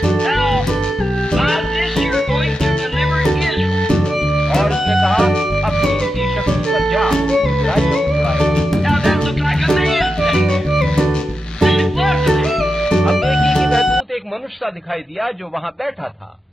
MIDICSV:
0, 0, Header, 1, 5, 480
1, 0, Start_track
1, 0, Key_signature, 2, "major"
1, 0, Tempo, 322061
1, 523, Time_signature, 4, 2, 24, 8
1, 20872, End_track
2, 0, Start_track
2, 0, Title_t, "Soft synth lead"
2, 0, Program_c, 0, 80
2, 0, Note_on_c, 0, 69, 86
2, 273, Note_off_c, 0, 69, 0
2, 282, Note_on_c, 0, 69, 80
2, 505, Note_off_c, 0, 69, 0
2, 538, Note_on_c, 0, 71, 88
2, 754, Note_off_c, 0, 71, 0
2, 761, Note_on_c, 0, 71, 85
2, 869, Note_off_c, 0, 71, 0
2, 1021, Note_on_c, 0, 69, 84
2, 1487, Note_on_c, 0, 67, 85
2, 1509, Note_off_c, 0, 69, 0
2, 2193, Note_off_c, 0, 67, 0
2, 2202, Note_on_c, 0, 69, 88
2, 2923, Note_on_c, 0, 71, 86
2, 2945, Note_off_c, 0, 69, 0
2, 3156, Note_off_c, 0, 71, 0
2, 3165, Note_on_c, 0, 73, 90
2, 3386, Note_off_c, 0, 73, 0
2, 3406, Note_on_c, 0, 71, 92
2, 3512, Note_off_c, 0, 71, 0
2, 3661, Note_on_c, 0, 69, 86
2, 3764, Note_off_c, 0, 69, 0
2, 3891, Note_on_c, 0, 69, 97
2, 4109, Note_off_c, 0, 69, 0
2, 4147, Note_on_c, 0, 69, 87
2, 4249, Note_off_c, 0, 69, 0
2, 4349, Note_on_c, 0, 71, 95
2, 4845, Note_on_c, 0, 69, 86
2, 4868, Note_off_c, 0, 71, 0
2, 5323, Note_off_c, 0, 69, 0
2, 5338, Note_on_c, 0, 69, 90
2, 5776, Note_off_c, 0, 69, 0
2, 6061, Note_on_c, 0, 74, 100
2, 6722, Note_off_c, 0, 74, 0
2, 6760, Note_on_c, 0, 76, 93
2, 6869, Note_off_c, 0, 76, 0
2, 7003, Note_on_c, 0, 78, 116
2, 7732, Note_on_c, 0, 74, 99
2, 7754, Note_off_c, 0, 78, 0
2, 7958, Note_off_c, 0, 74, 0
2, 7967, Note_on_c, 0, 74, 93
2, 8188, Note_off_c, 0, 74, 0
2, 8216, Note_on_c, 0, 74, 93
2, 8321, Note_off_c, 0, 74, 0
2, 8453, Note_on_c, 0, 74, 93
2, 8706, Note_on_c, 0, 73, 98
2, 8728, Note_off_c, 0, 74, 0
2, 8935, Note_off_c, 0, 73, 0
2, 8952, Note_on_c, 0, 71, 96
2, 9053, Note_off_c, 0, 71, 0
2, 9189, Note_on_c, 0, 71, 88
2, 9624, Note_off_c, 0, 71, 0
2, 9900, Note_on_c, 0, 69, 100
2, 10793, Note_off_c, 0, 69, 0
2, 10857, Note_on_c, 0, 73, 91
2, 11103, Note_on_c, 0, 71, 87
2, 11126, Note_off_c, 0, 73, 0
2, 11334, Note_off_c, 0, 71, 0
2, 11371, Note_on_c, 0, 69, 86
2, 11469, Note_off_c, 0, 69, 0
2, 11590, Note_on_c, 0, 71, 90
2, 11843, Note_on_c, 0, 73, 86
2, 11865, Note_off_c, 0, 71, 0
2, 12077, Note_on_c, 0, 74, 97
2, 12099, Note_off_c, 0, 73, 0
2, 13501, Note_off_c, 0, 74, 0
2, 14685, Note_on_c, 0, 76, 104
2, 14898, Note_off_c, 0, 76, 0
2, 14907, Note_on_c, 0, 78, 100
2, 15019, Note_off_c, 0, 78, 0
2, 15153, Note_on_c, 0, 74, 101
2, 15604, Note_off_c, 0, 74, 0
2, 15623, Note_on_c, 0, 73, 86
2, 15735, Note_off_c, 0, 73, 0
2, 15869, Note_on_c, 0, 74, 98
2, 16107, Note_on_c, 0, 71, 84
2, 16129, Note_off_c, 0, 74, 0
2, 16371, Note_on_c, 0, 69, 71
2, 16393, Note_off_c, 0, 71, 0
2, 16847, Note_off_c, 0, 69, 0
2, 17824, Note_on_c, 0, 71, 94
2, 18289, Note_on_c, 0, 69, 92
2, 18311, Note_off_c, 0, 71, 0
2, 18525, Note_off_c, 0, 69, 0
2, 18535, Note_on_c, 0, 76, 104
2, 18774, Note_on_c, 0, 74, 100
2, 18796, Note_off_c, 0, 76, 0
2, 19462, Note_off_c, 0, 74, 0
2, 19471, Note_on_c, 0, 74, 96
2, 19688, Note_off_c, 0, 74, 0
2, 19697, Note_on_c, 0, 78, 115
2, 20377, Note_off_c, 0, 78, 0
2, 20417, Note_on_c, 0, 78, 112
2, 20872, Note_off_c, 0, 78, 0
2, 20872, End_track
3, 0, Start_track
3, 0, Title_t, "Nylon-string guitar"
3, 0, Program_c, 1, 24
3, 50, Note_on_c, 1, 62, 69
3, 57, Note_on_c, 1, 66, 66
3, 60, Note_on_c, 1, 69, 79
3, 382, Note_off_c, 1, 62, 0
3, 385, Note_off_c, 1, 66, 0
3, 387, Note_off_c, 1, 69, 0
3, 999, Note_on_c, 1, 62, 65
3, 1003, Note_on_c, 1, 67, 59
3, 1010, Note_on_c, 1, 71, 74
3, 1337, Note_off_c, 1, 62, 0
3, 1338, Note_off_c, 1, 67, 0
3, 1340, Note_off_c, 1, 71, 0
3, 1960, Note_on_c, 1, 62, 70
3, 1967, Note_on_c, 1, 67, 61
3, 1977, Note_on_c, 1, 71, 76
3, 2297, Note_off_c, 1, 62, 0
3, 2299, Note_off_c, 1, 67, 0
3, 2305, Note_off_c, 1, 71, 0
3, 2913, Note_on_c, 1, 61, 67
3, 2925, Note_on_c, 1, 64, 65
3, 2927, Note_on_c, 1, 69, 76
3, 3254, Note_off_c, 1, 61, 0
3, 3256, Note_off_c, 1, 64, 0
3, 3260, Note_off_c, 1, 69, 0
3, 3870, Note_on_c, 1, 61, 72
3, 3881, Note_on_c, 1, 64, 65
3, 3886, Note_on_c, 1, 69, 77
3, 4212, Note_off_c, 1, 61, 0
3, 4215, Note_off_c, 1, 64, 0
3, 4219, Note_off_c, 1, 69, 0
3, 4832, Note_on_c, 1, 62, 68
3, 4844, Note_on_c, 1, 66, 63
3, 4845, Note_on_c, 1, 69, 72
3, 5173, Note_off_c, 1, 62, 0
3, 5176, Note_off_c, 1, 66, 0
3, 5179, Note_off_c, 1, 69, 0
3, 5801, Note_on_c, 1, 62, 67
3, 5807, Note_on_c, 1, 66, 64
3, 5812, Note_on_c, 1, 69, 75
3, 6137, Note_off_c, 1, 62, 0
3, 6139, Note_off_c, 1, 66, 0
3, 6142, Note_off_c, 1, 69, 0
3, 6775, Note_on_c, 1, 62, 63
3, 6788, Note_on_c, 1, 66, 57
3, 6792, Note_on_c, 1, 71, 72
3, 7105, Note_off_c, 1, 62, 0
3, 7108, Note_off_c, 1, 66, 0
3, 7113, Note_off_c, 1, 71, 0
3, 7723, Note_on_c, 1, 62, 70
3, 7727, Note_on_c, 1, 66, 65
3, 7735, Note_on_c, 1, 69, 78
3, 8059, Note_off_c, 1, 62, 0
3, 8062, Note_off_c, 1, 66, 0
3, 8062, Note_off_c, 1, 69, 0
3, 8682, Note_on_c, 1, 62, 68
3, 8687, Note_on_c, 1, 67, 60
3, 8695, Note_on_c, 1, 71, 72
3, 9019, Note_off_c, 1, 62, 0
3, 9022, Note_off_c, 1, 71, 0
3, 9023, Note_off_c, 1, 67, 0
3, 9639, Note_on_c, 1, 62, 69
3, 9649, Note_on_c, 1, 67, 63
3, 9661, Note_on_c, 1, 73, 81
3, 9978, Note_off_c, 1, 62, 0
3, 9983, Note_off_c, 1, 67, 0
3, 9989, Note_off_c, 1, 73, 0
3, 10590, Note_on_c, 1, 61, 83
3, 10595, Note_on_c, 1, 64, 75
3, 10603, Note_on_c, 1, 69, 94
3, 10934, Note_off_c, 1, 61, 0
3, 10937, Note_off_c, 1, 64, 0
3, 10938, Note_off_c, 1, 69, 0
3, 11555, Note_on_c, 1, 61, 72
3, 11564, Note_on_c, 1, 64, 68
3, 11573, Note_on_c, 1, 69, 76
3, 11896, Note_off_c, 1, 61, 0
3, 11901, Note_off_c, 1, 64, 0
3, 11905, Note_off_c, 1, 69, 0
3, 12508, Note_on_c, 1, 62, 68
3, 12517, Note_on_c, 1, 66, 61
3, 12521, Note_on_c, 1, 69, 72
3, 12853, Note_off_c, 1, 62, 0
3, 12858, Note_off_c, 1, 66, 0
3, 12858, Note_off_c, 1, 69, 0
3, 13471, Note_on_c, 1, 62, 86
3, 13475, Note_on_c, 1, 66, 83
3, 13489, Note_on_c, 1, 69, 94
3, 13815, Note_off_c, 1, 62, 0
3, 13815, Note_off_c, 1, 66, 0
3, 13823, Note_off_c, 1, 69, 0
3, 14427, Note_on_c, 1, 62, 77
3, 14432, Note_on_c, 1, 66, 79
3, 14445, Note_on_c, 1, 69, 88
3, 14773, Note_off_c, 1, 62, 0
3, 14773, Note_off_c, 1, 66, 0
3, 14781, Note_off_c, 1, 69, 0
3, 15393, Note_on_c, 1, 62, 71
3, 15402, Note_on_c, 1, 66, 66
3, 15409, Note_on_c, 1, 71, 77
3, 15735, Note_off_c, 1, 62, 0
3, 15739, Note_off_c, 1, 66, 0
3, 15742, Note_off_c, 1, 71, 0
3, 16352, Note_on_c, 1, 62, 74
3, 16357, Note_on_c, 1, 66, 63
3, 16360, Note_on_c, 1, 71, 78
3, 16694, Note_off_c, 1, 62, 0
3, 16695, Note_off_c, 1, 66, 0
3, 16698, Note_off_c, 1, 71, 0
3, 17301, Note_on_c, 1, 62, 89
3, 17312, Note_on_c, 1, 66, 81
3, 17317, Note_on_c, 1, 69, 104
3, 17648, Note_off_c, 1, 62, 0
3, 17651, Note_off_c, 1, 66, 0
3, 17655, Note_off_c, 1, 69, 0
3, 18270, Note_on_c, 1, 62, 69
3, 18280, Note_on_c, 1, 66, 63
3, 18284, Note_on_c, 1, 69, 77
3, 18612, Note_off_c, 1, 62, 0
3, 18613, Note_off_c, 1, 66, 0
3, 18618, Note_off_c, 1, 69, 0
3, 19235, Note_on_c, 1, 62, 76
3, 19241, Note_on_c, 1, 66, 65
3, 19248, Note_on_c, 1, 69, 85
3, 19575, Note_off_c, 1, 62, 0
3, 19575, Note_off_c, 1, 66, 0
3, 19576, Note_off_c, 1, 69, 0
3, 20191, Note_on_c, 1, 62, 69
3, 20197, Note_on_c, 1, 66, 64
3, 20200, Note_on_c, 1, 69, 76
3, 20531, Note_off_c, 1, 62, 0
3, 20533, Note_off_c, 1, 66, 0
3, 20535, Note_off_c, 1, 69, 0
3, 20872, End_track
4, 0, Start_track
4, 0, Title_t, "Fingered electric bass"
4, 0, Program_c, 2, 33
4, 34, Note_on_c, 2, 42, 89
4, 230, Note_off_c, 2, 42, 0
4, 516, Note_on_c, 2, 31, 84
4, 1286, Note_off_c, 2, 31, 0
4, 1467, Note_on_c, 2, 35, 88
4, 1856, Note_off_c, 2, 35, 0
4, 1953, Note_on_c, 2, 35, 92
4, 2148, Note_off_c, 2, 35, 0
4, 2435, Note_on_c, 2, 33, 84
4, 3205, Note_off_c, 2, 33, 0
4, 3388, Note_on_c, 2, 37, 83
4, 3777, Note_off_c, 2, 37, 0
4, 3876, Note_on_c, 2, 37, 91
4, 4070, Note_off_c, 2, 37, 0
4, 4361, Note_on_c, 2, 38, 88
4, 5129, Note_off_c, 2, 38, 0
4, 5318, Note_on_c, 2, 42, 85
4, 5703, Note_off_c, 2, 42, 0
4, 5801, Note_on_c, 2, 42, 88
4, 5993, Note_off_c, 2, 42, 0
4, 6283, Note_on_c, 2, 38, 88
4, 7050, Note_off_c, 2, 38, 0
4, 7249, Note_on_c, 2, 42, 90
4, 7630, Note_off_c, 2, 42, 0
4, 7714, Note_on_c, 2, 42, 90
4, 7909, Note_off_c, 2, 42, 0
4, 8194, Note_on_c, 2, 31, 85
4, 8966, Note_off_c, 2, 31, 0
4, 9153, Note_on_c, 2, 35, 83
4, 9541, Note_off_c, 2, 35, 0
4, 9628, Note_on_c, 2, 35, 89
4, 9827, Note_off_c, 2, 35, 0
4, 10123, Note_on_c, 2, 33, 87
4, 10892, Note_off_c, 2, 33, 0
4, 11077, Note_on_c, 2, 37, 90
4, 11464, Note_off_c, 2, 37, 0
4, 11550, Note_on_c, 2, 37, 93
4, 11748, Note_off_c, 2, 37, 0
4, 12024, Note_on_c, 2, 38, 90
4, 12801, Note_off_c, 2, 38, 0
4, 12990, Note_on_c, 2, 42, 90
4, 13380, Note_off_c, 2, 42, 0
4, 13467, Note_on_c, 2, 42, 88
4, 13667, Note_off_c, 2, 42, 0
4, 13953, Note_on_c, 2, 38, 91
4, 14726, Note_off_c, 2, 38, 0
4, 14908, Note_on_c, 2, 33, 89
4, 15298, Note_off_c, 2, 33, 0
4, 15387, Note_on_c, 2, 42, 94
4, 15778, Note_off_c, 2, 42, 0
4, 15869, Note_on_c, 2, 38, 92
4, 16642, Note_off_c, 2, 38, 0
4, 16818, Note_on_c, 2, 33, 96
4, 17212, Note_off_c, 2, 33, 0
4, 17307, Note_on_c, 2, 42, 94
4, 17697, Note_off_c, 2, 42, 0
4, 17792, Note_on_c, 2, 38, 90
4, 18563, Note_off_c, 2, 38, 0
4, 18751, Note_on_c, 2, 33, 101
4, 19139, Note_off_c, 2, 33, 0
4, 19237, Note_on_c, 2, 42, 94
4, 19622, Note_off_c, 2, 42, 0
4, 19718, Note_on_c, 2, 38, 96
4, 20486, Note_off_c, 2, 38, 0
4, 20679, Note_on_c, 2, 33, 97
4, 20872, Note_off_c, 2, 33, 0
4, 20872, End_track
5, 0, Start_track
5, 0, Title_t, "Drums"
5, 38, Note_on_c, 9, 63, 84
5, 46, Note_on_c, 9, 73, 71
5, 187, Note_off_c, 9, 63, 0
5, 195, Note_off_c, 9, 73, 0
5, 288, Note_on_c, 9, 73, 62
5, 437, Note_off_c, 9, 73, 0
5, 520, Note_on_c, 9, 74, 67
5, 527, Note_on_c, 9, 63, 30
5, 669, Note_off_c, 9, 74, 0
5, 676, Note_off_c, 9, 63, 0
5, 767, Note_on_c, 9, 64, 70
5, 916, Note_off_c, 9, 64, 0
5, 996, Note_on_c, 9, 73, 69
5, 1000, Note_on_c, 9, 63, 86
5, 1145, Note_off_c, 9, 73, 0
5, 1149, Note_off_c, 9, 63, 0
5, 1231, Note_on_c, 9, 73, 65
5, 1380, Note_off_c, 9, 73, 0
5, 1468, Note_on_c, 9, 74, 60
5, 1493, Note_on_c, 9, 63, 32
5, 1617, Note_off_c, 9, 74, 0
5, 1642, Note_off_c, 9, 63, 0
5, 1943, Note_on_c, 9, 73, 69
5, 1976, Note_on_c, 9, 63, 84
5, 1976, Note_on_c, 9, 64, 85
5, 2092, Note_off_c, 9, 73, 0
5, 2125, Note_off_c, 9, 63, 0
5, 2125, Note_off_c, 9, 64, 0
5, 2202, Note_on_c, 9, 73, 59
5, 2351, Note_off_c, 9, 73, 0
5, 2427, Note_on_c, 9, 74, 69
5, 2445, Note_on_c, 9, 63, 32
5, 2576, Note_off_c, 9, 74, 0
5, 2594, Note_off_c, 9, 63, 0
5, 2918, Note_on_c, 9, 73, 71
5, 2929, Note_on_c, 9, 63, 90
5, 3067, Note_off_c, 9, 73, 0
5, 3078, Note_off_c, 9, 63, 0
5, 3159, Note_on_c, 9, 73, 68
5, 3308, Note_off_c, 9, 73, 0
5, 3391, Note_on_c, 9, 74, 65
5, 3416, Note_on_c, 9, 63, 34
5, 3540, Note_off_c, 9, 74, 0
5, 3565, Note_off_c, 9, 63, 0
5, 3871, Note_on_c, 9, 73, 74
5, 3884, Note_on_c, 9, 63, 82
5, 4020, Note_off_c, 9, 73, 0
5, 4033, Note_off_c, 9, 63, 0
5, 4128, Note_on_c, 9, 73, 66
5, 4277, Note_off_c, 9, 73, 0
5, 4360, Note_on_c, 9, 74, 66
5, 4374, Note_on_c, 9, 63, 31
5, 4510, Note_off_c, 9, 74, 0
5, 4523, Note_off_c, 9, 63, 0
5, 4850, Note_on_c, 9, 63, 91
5, 4850, Note_on_c, 9, 73, 65
5, 4999, Note_off_c, 9, 63, 0
5, 4999, Note_off_c, 9, 73, 0
5, 5078, Note_on_c, 9, 73, 64
5, 5227, Note_off_c, 9, 73, 0
5, 5324, Note_on_c, 9, 74, 66
5, 5343, Note_on_c, 9, 63, 32
5, 5473, Note_off_c, 9, 74, 0
5, 5492, Note_off_c, 9, 63, 0
5, 5797, Note_on_c, 9, 73, 73
5, 5814, Note_on_c, 9, 63, 88
5, 5814, Note_on_c, 9, 64, 88
5, 5946, Note_off_c, 9, 73, 0
5, 5963, Note_off_c, 9, 63, 0
5, 5963, Note_off_c, 9, 64, 0
5, 6028, Note_on_c, 9, 73, 62
5, 6177, Note_off_c, 9, 73, 0
5, 6281, Note_on_c, 9, 74, 66
5, 6302, Note_on_c, 9, 63, 32
5, 6430, Note_off_c, 9, 74, 0
5, 6451, Note_off_c, 9, 63, 0
5, 6769, Note_on_c, 9, 73, 63
5, 6774, Note_on_c, 9, 63, 83
5, 6918, Note_off_c, 9, 73, 0
5, 6923, Note_off_c, 9, 63, 0
5, 7014, Note_on_c, 9, 73, 61
5, 7163, Note_off_c, 9, 73, 0
5, 7246, Note_on_c, 9, 74, 66
5, 7262, Note_on_c, 9, 63, 33
5, 7395, Note_off_c, 9, 74, 0
5, 7411, Note_off_c, 9, 63, 0
5, 7727, Note_on_c, 9, 73, 75
5, 7742, Note_on_c, 9, 63, 88
5, 7876, Note_off_c, 9, 73, 0
5, 7891, Note_off_c, 9, 63, 0
5, 7973, Note_on_c, 9, 73, 65
5, 8122, Note_off_c, 9, 73, 0
5, 8207, Note_on_c, 9, 74, 65
5, 8228, Note_on_c, 9, 63, 34
5, 8356, Note_off_c, 9, 74, 0
5, 8377, Note_off_c, 9, 63, 0
5, 8457, Note_on_c, 9, 63, 70
5, 8606, Note_off_c, 9, 63, 0
5, 8691, Note_on_c, 9, 73, 67
5, 8700, Note_on_c, 9, 63, 89
5, 8840, Note_off_c, 9, 73, 0
5, 8849, Note_off_c, 9, 63, 0
5, 8924, Note_on_c, 9, 73, 67
5, 9073, Note_off_c, 9, 73, 0
5, 9174, Note_on_c, 9, 74, 63
5, 9186, Note_on_c, 9, 63, 33
5, 9323, Note_off_c, 9, 74, 0
5, 9335, Note_off_c, 9, 63, 0
5, 9653, Note_on_c, 9, 73, 69
5, 9658, Note_on_c, 9, 63, 83
5, 9658, Note_on_c, 9, 64, 87
5, 9803, Note_off_c, 9, 73, 0
5, 9807, Note_off_c, 9, 63, 0
5, 9807, Note_off_c, 9, 64, 0
5, 9885, Note_on_c, 9, 73, 66
5, 10034, Note_off_c, 9, 73, 0
5, 10133, Note_on_c, 9, 74, 66
5, 10148, Note_on_c, 9, 63, 32
5, 10282, Note_off_c, 9, 74, 0
5, 10297, Note_off_c, 9, 63, 0
5, 10612, Note_on_c, 9, 73, 63
5, 10619, Note_on_c, 9, 63, 89
5, 10761, Note_off_c, 9, 73, 0
5, 10768, Note_off_c, 9, 63, 0
5, 10850, Note_on_c, 9, 73, 64
5, 10999, Note_off_c, 9, 73, 0
5, 11095, Note_on_c, 9, 74, 66
5, 11101, Note_on_c, 9, 63, 35
5, 11244, Note_off_c, 9, 74, 0
5, 11250, Note_off_c, 9, 63, 0
5, 11569, Note_on_c, 9, 63, 84
5, 11581, Note_on_c, 9, 73, 69
5, 11718, Note_off_c, 9, 63, 0
5, 11730, Note_off_c, 9, 73, 0
5, 11796, Note_on_c, 9, 73, 65
5, 11945, Note_off_c, 9, 73, 0
5, 12041, Note_on_c, 9, 74, 67
5, 12053, Note_on_c, 9, 63, 33
5, 12190, Note_off_c, 9, 74, 0
5, 12202, Note_off_c, 9, 63, 0
5, 12289, Note_on_c, 9, 63, 65
5, 12438, Note_off_c, 9, 63, 0
5, 12514, Note_on_c, 9, 73, 65
5, 12535, Note_on_c, 9, 63, 69
5, 12663, Note_off_c, 9, 73, 0
5, 12684, Note_off_c, 9, 63, 0
5, 12744, Note_on_c, 9, 73, 62
5, 12768, Note_on_c, 9, 63, 92
5, 12893, Note_off_c, 9, 73, 0
5, 12917, Note_off_c, 9, 63, 0
5, 12985, Note_on_c, 9, 74, 64
5, 13009, Note_on_c, 9, 64, 92
5, 13134, Note_off_c, 9, 74, 0
5, 13158, Note_off_c, 9, 64, 0
5, 13252, Note_on_c, 9, 64, 98
5, 13401, Note_off_c, 9, 64, 0
5, 13469, Note_on_c, 9, 73, 72
5, 13496, Note_on_c, 9, 64, 103
5, 13618, Note_off_c, 9, 73, 0
5, 13645, Note_off_c, 9, 64, 0
5, 13722, Note_on_c, 9, 73, 65
5, 13738, Note_on_c, 9, 64, 83
5, 13871, Note_off_c, 9, 73, 0
5, 13887, Note_off_c, 9, 64, 0
5, 13972, Note_on_c, 9, 74, 71
5, 13989, Note_on_c, 9, 63, 31
5, 14121, Note_off_c, 9, 74, 0
5, 14138, Note_off_c, 9, 63, 0
5, 14214, Note_on_c, 9, 63, 73
5, 14363, Note_off_c, 9, 63, 0
5, 14444, Note_on_c, 9, 73, 68
5, 14461, Note_on_c, 9, 63, 90
5, 14593, Note_off_c, 9, 73, 0
5, 14610, Note_off_c, 9, 63, 0
5, 14679, Note_on_c, 9, 73, 65
5, 14828, Note_off_c, 9, 73, 0
5, 14927, Note_on_c, 9, 74, 67
5, 14935, Note_on_c, 9, 63, 34
5, 15076, Note_off_c, 9, 74, 0
5, 15084, Note_off_c, 9, 63, 0
5, 15169, Note_on_c, 9, 63, 68
5, 15318, Note_off_c, 9, 63, 0
5, 15401, Note_on_c, 9, 63, 86
5, 15401, Note_on_c, 9, 73, 70
5, 15550, Note_off_c, 9, 63, 0
5, 15550, Note_off_c, 9, 73, 0
5, 15629, Note_on_c, 9, 73, 65
5, 15778, Note_off_c, 9, 73, 0
5, 15871, Note_on_c, 9, 74, 71
5, 15886, Note_on_c, 9, 63, 33
5, 16020, Note_off_c, 9, 74, 0
5, 16035, Note_off_c, 9, 63, 0
5, 16125, Note_on_c, 9, 63, 74
5, 16274, Note_off_c, 9, 63, 0
5, 16357, Note_on_c, 9, 73, 69
5, 16360, Note_on_c, 9, 63, 88
5, 16506, Note_off_c, 9, 73, 0
5, 16509, Note_off_c, 9, 63, 0
5, 16607, Note_on_c, 9, 73, 68
5, 16756, Note_off_c, 9, 73, 0
5, 16836, Note_on_c, 9, 74, 65
5, 16854, Note_on_c, 9, 63, 33
5, 16985, Note_off_c, 9, 74, 0
5, 17004, Note_off_c, 9, 63, 0
5, 17325, Note_on_c, 9, 73, 71
5, 17326, Note_on_c, 9, 63, 87
5, 17326, Note_on_c, 9, 64, 82
5, 17474, Note_off_c, 9, 73, 0
5, 17475, Note_off_c, 9, 63, 0
5, 17475, Note_off_c, 9, 64, 0
5, 17551, Note_on_c, 9, 73, 63
5, 17700, Note_off_c, 9, 73, 0
5, 17814, Note_on_c, 9, 63, 34
5, 17815, Note_on_c, 9, 74, 71
5, 17963, Note_off_c, 9, 63, 0
5, 17964, Note_off_c, 9, 74, 0
5, 18294, Note_on_c, 9, 63, 85
5, 18294, Note_on_c, 9, 73, 70
5, 18443, Note_off_c, 9, 63, 0
5, 18443, Note_off_c, 9, 73, 0
5, 18533, Note_on_c, 9, 73, 68
5, 18682, Note_off_c, 9, 73, 0
5, 18761, Note_on_c, 9, 74, 67
5, 18780, Note_on_c, 9, 63, 37
5, 18910, Note_off_c, 9, 74, 0
5, 18929, Note_off_c, 9, 63, 0
5, 19242, Note_on_c, 9, 73, 70
5, 19250, Note_on_c, 9, 63, 88
5, 19391, Note_off_c, 9, 73, 0
5, 19399, Note_off_c, 9, 63, 0
5, 19478, Note_on_c, 9, 73, 61
5, 19627, Note_off_c, 9, 73, 0
5, 19718, Note_on_c, 9, 74, 70
5, 19726, Note_on_c, 9, 63, 34
5, 19867, Note_off_c, 9, 74, 0
5, 19875, Note_off_c, 9, 63, 0
5, 19964, Note_on_c, 9, 64, 75
5, 20113, Note_off_c, 9, 64, 0
5, 20191, Note_on_c, 9, 73, 70
5, 20207, Note_on_c, 9, 63, 85
5, 20340, Note_off_c, 9, 73, 0
5, 20356, Note_off_c, 9, 63, 0
5, 20439, Note_on_c, 9, 73, 71
5, 20588, Note_off_c, 9, 73, 0
5, 20689, Note_on_c, 9, 63, 34
5, 20692, Note_on_c, 9, 74, 72
5, 20838, Note_off_c, 9, 63, 0
5, 20841, Note_off_c, 9, 74, 0
5, 20872, End_track
0, 0, End_of_file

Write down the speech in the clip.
Now, by this you're going to deliver Israel. और उसने कहा अपनी इसी शक्ति पर जा तू इजरायलियों को छुड़ाएगा Now that looked like a man sitting there. And it was a man. अब देखिए कि वह दूत एक मनुष्य सा दिखाई दिया जो वहाँ बैठा था